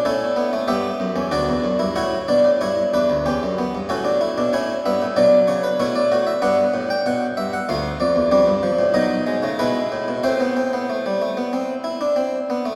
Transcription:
0.05 A2 C#4 E4 A4
0.36 B3
0.53 A3
0.68 G2 B3 G4 E5
1.00 F#2
1.16 E2 C#4
1.31 D2 D4 F#4 D5
1.49 E2
1.64 F#2
1.79 G2 E4
1.96 A2 E4 F#4 C#5
2.28 B2 D4 D5
2.44 A2
2.61 G2 E4 C#5
2.94 E2 D4 B4
3.10 D2
3.26 E2 C#4 G4
3.43 F#2
3.58 B3
3.75 G2
3.89 A2 C#4 F#4 A4
4.05 D4
4.21 E4
4.38 B2 D4
4.53 A2 C#4 E4 C#5
4.86 G2 B3 E5
5.02 A2
5.16 B2 F#3 D4 D5
5.48 C#3 C#5
5.63 B4
5.80 B2 A3 E4 C#5
5.96 D5
6.12 A2 F#4
6.27 E5
6.42 G2 B3 D4 F#5
6.74 A2
6.90 G5
7.06 B2 F#5
7.37 G2 E5
7.53 F#5
7.69 D2 A3 F4 F5
8.00 F2 D5
8.16 E2
8.31 F2 G3 D4
8.46 G2
8.63 F3
8.79 A2
8.94 B2 F#3 D#4 D#5
9.27 G#3
9.42 C#3 A3
9.59 B2 G#3 E4 B4
9.92 A2
10.08 B2
10.23 A2 A3 C4 C5
10.40 B3
10.57 C4
10.73 B3
10.90 A3
11.06 G3
11.22 A3
11.37 B3
11.53 C4
11.84 E4
12.01 D4
12.16 C4
12.50 B3
12.66 A3

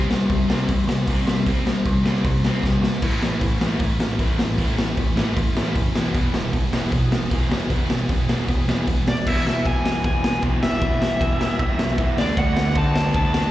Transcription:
Already playing: C3 E3 G3 C4 E4
0.09 C2 C3 G3, snare
0.28 C2 C3 G3, kick, open hi-hat
0.48 C2 C3 G3 C4, snare
0.68 C2 C3 G3, kick, open hi-hat
0.87 C2 C3 G3, snare
1.08 C2 C3 G3 C4, kick, open hi-hat
1.26 C2 C3 E3 G3 C4 E4, snare
1.46 C2 C3 G3 C4, kick, open hi-hat
1.65 C2 C3 G3, snare
1.85 C2 C3 G3, kick, open hi-hat
2.04 C2 C3 G3 C4, snare
2.24 C2 C3 G3, kick, open hi-hat
2.43 C2 C3 G3 C4, snare
2.63 C2 C3 G3, kick, snare
2.82 C2 C3 G3, snare
3.02 A1 A2 E3 A3 C#4 E4, kick, crash
3.20 A1 A2 E3, snare
3.41 A1 A2 E3, kick, open hi-hat
3.60 A1 A2 E3 A3, snare
3.79 A1 A2 E3, kick, open hi-hat
3.99 A1 A2 E3, snare
4.19 A1 A2 E3 A3, kick, open hi-hat
4.39 A1 A2 E3, snare
4.57 A1 A2 E3 A3 C#4 E4, kick, open hi-hat
4.78 A1 A2 E3, snare
4.97 A1 A2 E3, kick, open hi-hat
5.16 A1 A2 E3 A3, snare
5.36 A1 A2 E3, kick, open hi-hat
5.55 A1 A2 E3 A3, snare
5.75 F#1 A2 E3, kick, open hi-hat
5.94 E1 E2 B2 E3 G#3 B3 E4, snare
6.14 E1 E2 B2 E3, kick, open hi-hat
6.34 E1 E2 B2, snare
6.53 E1 E2 B2, kick, open hi-hat
6.72 E1 E2 B2 E3, snare
6.92 E1 E2 B2, kick, open hi-hat
7.11 E1 E2 B2, snare
7.31 E1 E2 B2 E3, kick, open hi-hat
7.49 E1 E2 B2 E3 G#3 B3 E4, snare
7.70 E1 E2 B2 E3, kick, open hi-hat
7.89 E1 E2 B2, snare
8.09 E1 E2 B2, kick, open hi-hat
8.29 E1 E2 B2 E3, snare
8.48 E1 E2 B2, kick, open hi-hat
8.68 E1 E2 B2 E3, snare
8.87 E1 E2 B2, kick, open hi-hat
9.07 E1 E2 B2 D5, snare
9.26 E1 E2 B2 E3 E5, kick, crash
9.46 E1 E5, snare
9.65 E1 G#5, kick, ride
9.84 E2 B2 E3, snare
10.04 E1 G#5, kick, ride
10.23 E2 B2 E3, snare
10.42 B1 E2 B2 E3, kick, ride
10.61 E1 E5, snare
10.81 E1 E2 B2 E3, kick, ride
11.01 E1, snare
11.21 E1, kick, ride
11.38 E1 E2 B2 E3, snare
11.59 E1, kick, ride
11.78 B1 B2 E3, snare
11.82 E2
11.97 E2 B2, kick, ride
12.02 E3
12.16 D2 D3 A3 D4 D5, snare
12.37 D2 F#5, kick, ride
12.56 D2 F#5, snare
12.75 D2 D3 A3 D4 A5, kick, ride
12.96 snare
13.13 D2 D3 A3 A5, kick, ride
13.17 D4
13.33 D3 A3 D4, snare

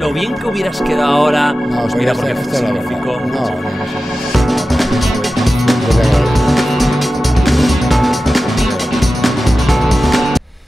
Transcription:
Already playing: D3 F#3 A3 B3 D4 F#4 A4 C#5
0.80 B3 D4 F#4 A4
3.47 reverse cymbal
4.35 B1 B2 D3 F#3 A3 B3 D4 F#4 A4, kick, closed hi-hat, tambourine
4.48 snare, tambourine
4.57 closed hi-hat, tambourine
4.70 D2, snare, tambourine
4.80 snare, clap, closed hi-hat, tambourine
4.92 A2, snare, tambourine
5.01 F#1 A3, closed hi-hat, tambourine
5.15 tambourine
5.24 closed hi-hat, tambourine
5.37 A2, snare, tambourine
5.46 B2, kick, closed hi-hat, tambourine
5.59 tambourine
5.68 snare, clap, closed hi-hat, tambourine
5.81 A2, snare, tambourine
5.90 B1, kick, closed hi-hat, tambourine
6.03 D3, closed hi-hat, tambourine
6.12 B3 D4 F#4 A4, kick, closed hi-hat, tambourine
6.25 D3, tambourine
6.35 B2, kick, open hi-hat, tambourine
6.47 D2, snare, tambourine
6.58 D3, snare, clap, closed hi-hat, tambourine
6.70 tambourine
6.80 F#1, snare, closed hi-hat, tambourine
6.92 tambourine
7.01 closed hi-hat, tambourine
7.15 tambourine
7.24 B1, closed hi-hat, tambourine
7.36 B2, kick, tambourine
7.46 D2, snare, clap, closed hi-hat, tambourine
7.52 snare, closed hi-hat
7.58 D3, snare, closed hi-hat, tambourine
7.63 snare, closed hi-hat
7.68 D2 F#3, closed hi-hat, tambourine
7.81 B1 B2, tambourine
7.91 B1 B2 B3 D4 F#4 A4, kick, closed hi-hat, tambourine
8.03 snare, tambourine
8.13 closed hi-hat, tambourine
8.25 D2, snare, tambourine
8.35 snare, clap, closed hi-hat, tambourine
8.48 A2, snare, tambourine
8.57 F#1 A3, closed hi-hat, tambourine
8.70 tambourine
8.79 closed hi-hat, tambourine
8.92 A2, snare, tambourine
9.02 B2, kick, closed hi-hat, tambourine
9.15 tambourine
9.24 snare, clap, closed hi-hat, tambourine
9.36 A2, snare, tambourine
9.46 B1, kick, closed hi-hat, tambourine
9.59 D3, closed hi-hat, tambourine
9.69 B3 D4 F#4 A4, kick, closed hi-hat, tambourine
9.81 D3, tambourine
9.91 B2, kick, open hi-hat, tambourine
10.03 D2, snare, tambourine
10.13 D3, snare, clap, closed hi-hat, tambourine
10.26 tambourine

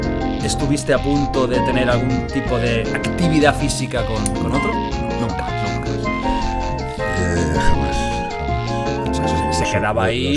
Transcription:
Already playing: A3 D#4 C5
0.02 F1 C3 D#3 A3 C4 F4, long guiro, maracas
0.21 D#3 A3 C4 F4, maracas
0.39 F1 D#3 A3 C4 F4, short guiro, maracas
0.59 D#4, short guiro, maracas
0.68 C2
0.77 muted nylon-string guitar stroke, long guiro, maracas
0.96 F1 C4, maracas
1.15 D#3 A3 C4 F4, short guiro, maracas
1.33 A1 D#3 A3 A#3 C4 F4, short guiro, maracas
1.52 A#1 F3 G#3 A#3 C#4 F4 C#5, long guiro, maracas
1.56 A#5
1.71 G#3 C#4 F4 C5 G#5, maracas
1.89 A#1 F3 G#3 C#4 F4 G#4, short guiro, maracas
1.93 F5
2.10 A#4, short guiro, maracas
2.18 F2
2.28 G#4 D#5, muted nylon-string guitar stroke, long guiro, maracas
2.45 A#1 F4 C#5, maracas
2.66 F3 G#3 C#4 F4, short guiro, maracas
2.84 F#1 G#3 A3 C#4 D#4 F4 C5, short guiro, maracas
3.02 F1 C3 D#3 A3 C4 F4, long guiro, maracas
3.22 D#3 A3 C4 F4, maracas
3.40 F1 D#3 A3 C4 F4, short guiro, maracas
3.59 D#4, short guiro, maracas
3.69 C2
3.79 muted nylon-string guitar stroke, long guiro, maracas
3.96 F1 C4, maracas
4.16 D#3 A3 C4 F4, short guiro, maracas
4.34 A1 D#3 A3 A#3 C4 F4, short guiro, maracas
4.53 A#1 F3 G#3 A#3 C#4 F4 F5 C6, long guiro, maracas
4.72 G#3 C#4 F4 C#5 A#5, maracas
4.91 A#1 F3 G#3 C#4 F4 C#5 G#5, short guiro, maracas
5.10 A#4, short guiro, maracas
5.20 F2
5.29 A#4 F#5, muted nylon-string guitar stroke, long guiro, maracas
5.48 A#1 F4 G#4 F5, maracas
5.66 F3 G#3 C#4 F4, short guiro, maracas
5.85 A#1 G#3 A3 C#4 F4, short guiro, maracas
6.03 F1 C3 D#3 A3 C4 F4 D#5 C6, long guiro, maracas
6.22 D#3 A3 C4 F4 C#5 A#5, maracas
6.41 F1 D#3 A3 C4 F4 C5 A5, short guiro, maracas
6.60 D#4, short guiro, maracas
6.69 C2
6.78 A4 F5, muted nylon-string guitar stroke, long guiro, maracas
6.97 F1 C4 A4 D#5, maracas
7.16 D#3 A3 C4 F4, short guiro, maracas
7.35 F1 D#3 A3 A#3 C4 F4, short guiro, maracas
7.54 A#1 F3 G#3 A#3 C#4 F4 C#5 A#5, long guiro, maracas
7.73 G#3 C#4 F4 C#5 G#5, maracas
7.92 A#1 F3 G#3 C#4 F4, short guiro, maracas
8.11 A#4, short guiro, maracas
8.20 F2
8.29 G#4 F5, muted nylon-string guitar stroke, long guiro, maracas
8.48 A#1 F4, maracas
8.66 F3 G#3 C#4 F4 C#5 G#5, short guiro, maracas
8.86 C2 G#3 A3 C#4 F4, short guiro, maracas
8.97 C#5 A#5
9.05 C3 D#3 A3 C4 F4 C5 A5
9.23 D#3 A3 C4 F4
9.42 D#3 A3 C4 F4
9.61 D#4
9.80 muted nylon-string guitar stroke

